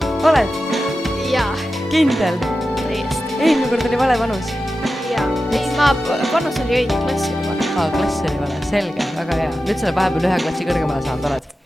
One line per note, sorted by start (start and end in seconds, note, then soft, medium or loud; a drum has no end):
0.00 0.50 F#2 loud
0.00 2.41 C#3 medium
0.00 1.00 F#3 medium
0.00 2.41 F#3 medium
0.00 5.14 A3 medium
0.00 1.00 C#4 medium
0.00 2.39 E4 medium
0.00 1.00 E4 medium
0.00 1.00 A4 medium
0.00 1.70 C#5 loud
0.00 1.71 C#6 loud
0.00 kick loud
0.00 closed hi-hat medium
0.00 low conga medium
0.19 snare soft
0.19 closed hi-hat soft
0.36 kick medium
0.36 closed hi-hat medium
0.36 muted conga soft
0.36 high conga medium
0.54 closed hi-hat medium
0.70 0.88 C#4 medium
0.70 0.88 E4 medium
0.70 0.89 A4 medium
0.70 snare loud
0.70 muted conga soft
0.88 closed hi-hat soft
0.88 high conga medium
1.04 2.05 F#2 medium
1.04 kick medium
1.04 closed hi-hat medium
1.04 muted conga soft
1.04 low conga medium
1.24 closed hi-hat medium
1.24 high conga soft
1.39 kick medium
1.39 closed hi-hat medium
1.58 closed hi-hat medium
1.73 2.41 B4 medium
1.73 2.41 B5 medium
1.73 closed hi-hat medium
1.92 closed hi-hat medium
2.07 2.40 A2 medium
2.07 2.26 C#4 medium
2.07 2.26 E4 medium
2.07 2.26 A4 medium
2.07 snare loud
2.07 high conga medium
2.26 closed hi-hat soft
2.41 3.21 A1 loud
2.41 5.15 C3 medium
2.41 3.53 G3 medium
2.41 3.53 B3 medium
2.41 2.56 C4 medium
2.41 3.53 C4 medium
2.41 5.15 G4 medium
2.41 2.56 G4 medium
2.41 4.45 A4 medium
2.41 3.53 A4 loud
2.41 6.86 B4 medium
2.41 2.57 B4 medium
2.41 4.45 A5 medium
2.41 kick loud
2.41 closed hi-hat medium
2.41 muted conga soft
2.41 high conga medium
2.41 low conga medium
2.61 closed hi-hat soft
2.77 closed hi-hat medium
2.77 low conga medium
2.94 closed hi-hat soft
3.11 kick medium
3.11 closed hi-hat medium
3.11 high conga medium
3.29 closed hi-hat medium
3.45 3.63 C4 medium
3.45 3.63 G4 medium
3.45 3.64 B4 medium
3.45 snare loud
3.64 closed hi-hat soft
3.64 high conga medium
3.79 4.80 A1 loud
3.79 kick loud
3.79 closed hi-hat medium
3.79 muted conga soft
3.79 low conga medium
3.99 closed hi-hat medium
3.99 high conga medium
4.14 closed hi-hat medium
4.14 muted conga soft
4.33 closed hi-hat medium
4.48 5.16 G4 medium
4.48 5.16 G5 medium
4.48 closed hi-hat medium
4.48 muted conga soft
4.67 closed hi-hat medium
4.83 5.01 C4 medium
4.83 5.01 G4 medium
4.83 5.02 B4 medium
4.83 snare loud
4.83 muted conga soft
4.83 high conga medium
5.02 snare soft
5.02 closed hi-hat medium
5.17 5.49 B1 loud
5.17 6.88 D3 medium
5.17 6.28 F#3 medium
5.17 6.88 A3 medium
5.17 5.32 A3 medium
5.17 6.28 B3 medium
5.17 6.29 D4 medium
5.17 5.32 D4 medium
5.17 6.87 F#4 medium
5.17 5.32 F#4 medium
5.17 8.25 A4 medium
5.17 6.29 A4 medium
5.17 6.87 F#5 loud
5.17 kick loud
5.17 closed hi-hat medium
5.17 muted conga soft
5.17 high conga medium
5.17 low conga medium
5.36 closed hi-hat soft
5.52 6.00 B1 loud
5.52 closed hi-hat medium
5.52 muted conga soft
5.52 low conga medium
5.70 snare soft
5.70 closed hi-hat soft
5.87 kick medium
5.87 closed hi-hat medium
5.87 muted conga soft
5.87 high conga medium
6.05 closed hi-hat medium
6.20 6.39 A3 medium
6.20 6.39 D4 medium
6.20 6.39 F#4 medium
6.20 snare loud
6.20 muted conga soft
6.40 closed hi-hat soft
6.40 high conga medium
6.55 6.90 B1 medium
6.55 kick loud
6.55 closed hi-hat medium
6.55 muted conga soft
6.55 low conga medium
6.75 closed hi-hat medium
6.75 high conga medium
6.89 7.52 E2 loud
6.89 8.27 E3 medium
6.89 7.74 G3 medium
6.89 8.27 G3 medium
6.89 7.74 D4 medium
6.89 8.27 D4 medium
6.89 7.74 E4 medium
6.89 7.74 G4 medium
6.89 8.26 G4 medium
6.89 8.26 G5 medium
6.89 kick medium
6.89 closed hi-hat medium
6.89 muted conga soft
7.08 closed hi-hat medium
7.23 closed hi-hat medium
7.23 muted conga soft
7.43 closed hi-hat medium
7.59 7.77 G3 medium
7.59 7.77 D4 medium
7.59 7.78 F#4 medium
7.59 snare loud
7.59 muted conga soft
7.59 high conga medium
7.78 7.92 F#2 medium
7.78 closed hi-hat medium
7.93 8.11 D2 medium
7.93 8.19 F#3 medium
7.93 8.07 G3 medium
7.93 8.19 D4 medium
7.93 8.08 D4 medium
7.93 8.19 E4 medium
7.93 8.08 F#4 medium
7.93 8.19 G4 medium
7.93 open hi-hat soft
7.93 high conga medium
7.93 low conga medium
8.12 8.27 D#2 medium
8.12 closed hi-hat soft
8.26 8.76 E2 medium
8.26 9.26 E3 medium
8.26 9.26 G3 medium
8.26 9.26 D4 medium
8.26 9.26 F#4 medium
8.26 9.30 F#4 medium
8.26 9.30 F#5 medium
8.26 kick medium
8.26 closed hi-hat medium
8.46 snare soft
8.46 closed hi-hat soft
8.62 kick medium
8.62 closed hi-hat medium
8.80 closed hi-hat soft
8.99 snare medium
9.16 closed hi-hat soft
9.30 10.31 C2 medium
9.30 9.87 E3 medium
9.30 9.88 B3 medium
9.30 9.88 C4 medium
9.30 9.88 G4 medium
9.30 10.68 G4 medium
9.30 10.68 G5 medium
9.30 kick medium
9.30 closed hi-hat medium
9.51 closed hi-hat soft
9.66 closed hi-hat medium
9.85 closed hi-hat soft
9.99 10.07 D#3 medium
9.99 10.70 B3 medium
9.99 10.68 C4 medium
9.99 10.69 G4 medium
9.99 closed hi-hat medium
10.06 10.73 E3 medium
10.19 closed hi-hat soft
10.37 snare medium
10.54 closed hi-hat soft
10.69 11.01 B1 medium
10.69 11.39 D#3 medium
10.69 11.39 A3 medium
10.69 11.39 C4 medium
10.69 11.39 G4 medium
10.69 11.39 A4 medium
10.69 11.39 A5 medium
10.69 kick medium
10.69 closed hi-hat medium
10.89 closed hi-hat soft
11.04 11.39 B1 medium
11.04 closed hi-hat medium
11.22 snare soft
11.22 closed hi-hat soft